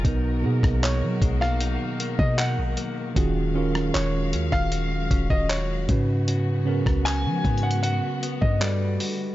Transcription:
Already playing: F#3 G#4 A#4
0.03 B1 B2 D#3 B3 D#4 F#4, kick, closed hi-hat
0.07 A#4
0.42 B2 A#3 B3 D#4 G#4
0.63 B1, kick, cross-stick
0.83 D#4 C#5, clap, closed hi-hat
1.03 F#3
1.22 B1 G#3, kick, closed hi-hat
1.41 A#3 F5, cross-stick
1.61 D#4, closed hi-hat
2.00 A#3, closed hi-hat
2.19 B2 D#5, kick
2.38 D#4 F#5, clap, closed hi-hat
2.58 A#1
2.77 A#3, closed hi-hat
3.14 D#1 D#3 G#3 C#4 F4 F#4 F5, kick, closed hi-hat
3.18 G#4
3.54 D#3 C#4 F4 F#4
3.58 A#4
3.75 cross-stick
3.94 D#1 F#4 C#5, clap, closed hi-hat
4.33 D#2 C#4, closed hi-hat
4.52 D#1 F5, kick, cross-stick
4.72 F#4, closed hi-hat
5.11 D#1 C#4, kick, closed hi-hat
5.30 D#1 D#5, kick
5.50 F#4 C#5, clap, closed hi-hat
5.87 G#2 C#3 G#3 B3 C#4 F#4, kick, closed hi-hat
5.91 B4
6.28 C#3 F#4, closed hi-hat
6.65 C#3 B3 C#4 F#4 A#4
6.86 C#2, kick, cross-stick
7.05 F#4 G#5, clap, closed hi-hat
7.26 F3
7.45 G#2 B3, kick, closed hi-hat
7.58 closed hi-hat
7.63 F#5
7.71 closed hi-hat
7.83 F#4 F#5, closed hi-hat
8.23 B3, closed hi-hat
8.41 G2 D#5, kick
8.60 D3 G3 A3 F#4 A4 B4 D5, clap, closed hi-hat
9.00 F#4, open hi-hat

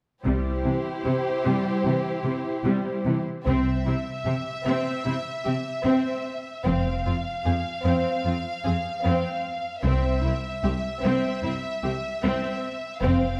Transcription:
0.24 C2 C3 G3 E4 G4 C5
0.64 C3 E3
1.04 C3
1.45 C3 G3
1.85 C3 E3
2.25 C3
2.64 C3 G3
3.05 C3 E3
3.46 C2 C3 C4 E5
3.86 C3 C4 E4
4.26 C3 C4 G4
4.66 C3 C4
5.05 C3 C4 E4
5.45 C3 C4 G4
5.85 C3 C4
6.64 F1 F2 C4 F5
7.05 F2 C4 F4
7.45 F2 C4 G#4
7.84 F2 C4
8.25 F2 C4 F4
8.64 F2 C4 G#4
9.04 F2 C4
9.83 C2 C4 E5
10.23 C2 C4 E4
10.63 C2 C4 G4
11.03 C2 C4
11.43 C2 C4 E4
11.84 C2 C4 G4
12.23 C2 C4
13.02 F1 F2 C4 F5

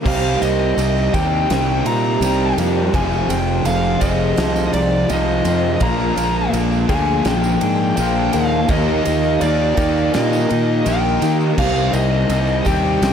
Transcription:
0.05 C2 C3 D#3 G3 A#3 C4 G4 F5, kick, crash
0.23 tambourine
0.41 C2 G3 A#3 C4 G4 D#5, ride, tambourine
0.77 C2 C3 D#3 G3 A#3 C4 G4, ride, tambourine
0.97 tambourine
1.13 D#2 C3 G3 C4 G4 G5, kick, ride, tambourine
1.49 C2 C3 D#3 G3 A#3 C4 G4, snare, ride
1.85 A#2 G3 C4 D#4 G4 A#5, ride
2.21 C2 C3 D#3 G3 A#3 C4, ride, tambourine
2.25 G4
2.57 F2 G3 A#3 C4 G4, ride, tambourine
2.93 F1 F2 C3 F3 G#3 C4 F4 G#5, kick, ride
3.12 tambourine
3.28 F1 G#3 C4 F4 G5, ride, tambourine
3.32 C3 F3
3.65 F1 F2 C3 F3 G#3 C4 F5, ride, tambourine
3.69 F4
3.84 tambourine
4.00 F1 F2 F3 G#3 C4 F4 G#4 D#5, kick, ride, tambourine
4.05 C3 F3
4.36 C2 F2 C3 F3 G#3 C4 F4, snare, ride
4.56 tambourine
4.73 C2 F3 G#3 C4 D#4 F4 D5, ride
5.08 C2 F2 C3 F3 G#3 C4 F4 D#5, ride, tambourine
5.44 F2 C3 F3 G#3 C4 F4, ride, tambourine
5.80 A#1 A#2 D3 F3 G#3 A#3 D4 F4 A#5, kick, ride
6.00 tambourine
6.16 A#1 F3 G#3 A#3 D4 F4, ride, tambourine
6.53 A#1 A#2 D3 F3 G#3 A#3 D4 F4, ride, tambourine
6.72 tambourine
6.88 D2 F3 G#3 A#3 D4 F4 G#4 G#5, kick, ride
6.92 A#2
7.24 A#1 A#2 D3 G#3 A#3 D4 F4 G5, snare, ride
7.44 tambourine
7.60 G#2 G#3 D4 F4, ride
7.96 A#1 A#2 D3 F3 G#3 A#3 D4 F4 G5, ride, tambourine
8.32 D#2 G#3 A#3 D4 F4 F5, ride, tambourine
8.36 F3
8.67 D#2 D#3 F3 A#3 D#4 G4 D#5, kick, ride, tambourine
9.04 D#2 F3 A#3 D#4 G4, ride, tambourine
9.24 tambourine
9.40 D#2 D#3 A#3 D#4 G4 D5, ride, tambourine
9.76 D#2 A#3 D#4 G4, kick, ride, tambourine
9.81 D#3
9.97 tambourine
10.12 A#2 D#3 A#3 D#4 G4 D#5, snare, ride, tambourine
10.33 tambourine
10.48 A#2 A#3 D#4 G4, ride, tambourine
10.84 A#1 D#3 F3 A#3 D#4 G4 G5, ride, tambourine
11.20 D#3 A#3 D#4 G4, snare, ride, tambourine
11.41 tambourine
11.57 C2 C3 D#3 G3 A#3 C4 G4 F5, kick, crash
11.76 tambourine
11.93 C2 G3 A#3 C4 G4 D#5, ride, tambourine
12.28 C2 C3 D#3 G3 A#3 C4 G4, ride, tambourine
12.47 tambourine
12.65 D#2 C4 G4 G5, kick, ride, tambourine
12.69 C3 G3
13.01 C2 C3 D#3 G3 A#3 C4 G4, snare, ride

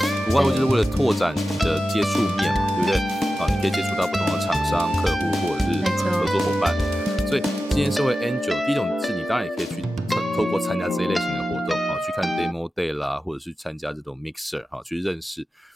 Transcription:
Already playing: G2 A3 D4 G4 C5
0.01 D5, snare, ride
0.17 ride
0.29 F2 A3 D4 G4 D5, hi-hat pedal
0.43 A3 D4 G4 C5, snare, ride
0.56 muted fretless electric bass stroke, ride
0.69 A2, ride
0.83 kick, hi-hat pedal
0.96 G2, ride
1.10 A#5, snare
1.35 G2, snare, hi-hat pedal
1.50 snare
1.61 G2 A3 D4 G4 B4 E5, kick, ride
1.77 ride
1.89 hi-hat pedal
2.02 G2 D5, ride
2.15 snare, ride
2.29 ride
2.39 G2 A3 D4 A5, hi-hat pedal
2.44 G4 B4
2.55 A3 D4 G4 B4, kick, ride
2.68 ride
2.82 G3, snare, ride
2.88 A5
2.93 G5, kick, hi-hat pedal
3.09 snare, ride
3.22 A3, snare, ride
3.37 snare, ride
3.47 G2 A3 D4 G4 C5, kick, snare, hi-hat pedal
3.63 snare, ride
3.74 F5, ride
3.89 ride
4.01 muted fretless electric bass stroke, hi-hat pedal
4.14 G2 E5, ride
4.27 snare, ride
4.41 ride
4.52 D2 A3 D4 G4 D5 A5, hi-hat pedal
4.68 A3 D4 G4 C5, ride
4.80 ride
4.93 F2, snare, ride
5.06 G5, kick, hi-hat pedal
5.21 G2, ride
5.33 snare, ride
5.47 ride
5.59 G2 A3 C4 D4 G4, kick, snare, hi-hat pedal
5.73 ride
5.86 G2 C5, ride
6.00 ride
6.13 hi-hat pedal
6.27 G2 B4, ride
6.39 snare, ride
6.53 ride
6.64 E2 A3 D4 G4 D5, hi-hat pedal
6.77 A3 D4 G4 C5, kick, snare, ride
6.92 ride
7.06 G3, snare, ride
7.19 kick, hi-hat pedal
7.32 ride
7.44 G3, snare, ride
7.58 ride
7.69 G2 A3 D4 G4 C5, kick, hi-hat pedal
7.86 ride
7.97 D5
8.51 E5
8.77 A3 D4 G4 A4
8.89 A3 D4 G4 B4
9.03 C4 F4 A#4 D5
9.58 snare
9.71 high tom
9.84 mid tom
9.98 floor tom
10.09 F3 A#3 D#4 G4 C#5
10.36 F3 A#3 D#4 F4
10.84 C5
10.88 F3 A#3 D#4 G4
11.16 F5
11.71 D#5
12.22 F3 A#3 D#4 G4 G5
12.49 F3 A#3

